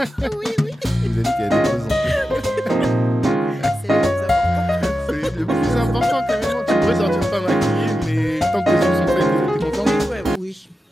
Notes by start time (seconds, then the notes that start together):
0.05 hi-hat pedal, mid tom
0.18 kick
0.32 mid tom
0.45 snare
0.58 mid tom
0.72 mid tom
0.84 A#1, brush sweep, kick, snare, crash
1.24 C2 F5, snare, hi-hat pedal
1.50 D#3 G#3 C#4 F4 D#5, snare
1.64 C#2 C#5, snare, hi-hat pedal
1.89 D#5, kick, ride
2.03 D#2, brush sweep
2.17 C2
2.30 G#1 C5
2.43 G#2 C5, snare, hi-hat pedal
2.69 C3 F3 A#3 D#4, snare
2.83 A#2, snare
3.23 C#3 D#3 G#3 C#4 F4, brush sweep, snare
3.63 G#2 F5, snare, hi-hat pedal
3.89 D#3 G#3 C#4 F4 D#5
4.03 F#2 C#5, snare, hi-hat pedal
4.29 F5, kick, ride
4.43 F2, brush sweep
4.69 D#5
4.83 C#2 C#5, snare, hi-hat pedal
5.22 B1, snare
5.36 A1
5.48 F1 D#3 G#3 C#4 F4
5.62 A#1, brush sweep, snare
6.01 C2 F5, snare, hi-hat pedal
6.29 D#5, snare
6.42 D#2 C#5, snare, hi-hat pedal
6.68 D#3 G#3 C#4 F4 D#5, snare
6.82 F2, brush sweep, snare
7.08 B4
7.21 G#2 C#5, snare, hi-hat pedal
7.47 D#3 G#3 C#4 F4, snare
7.61 A2, snare, hi-hat pedal
7.87 snare
8.01 A#2, brush sweep, snare
8.27 muted upright bass stroke
8.40 F#2 F5, snare, hi-hat pedal
8.66 D#3 G#3 C#4 F4 D#5, snare
8.80 F2 C#5, snare, hi-hat pedal
9.06 C5, muted upright bass stroke, kick, snare
9.19 C#2 D#3 G#3 C#4 F4, brush sweep, snare
9.39 F#4
9.48 G#4
9.59 C2 A#4, high tom
9.73 snare
9.86 D#3 G#3 C#4 G#4, snare
9.99 C#2, snare, hi-hat pedal
10.25 D#3 G#3 C#4 F4, muted upright bass stroke, kick, crash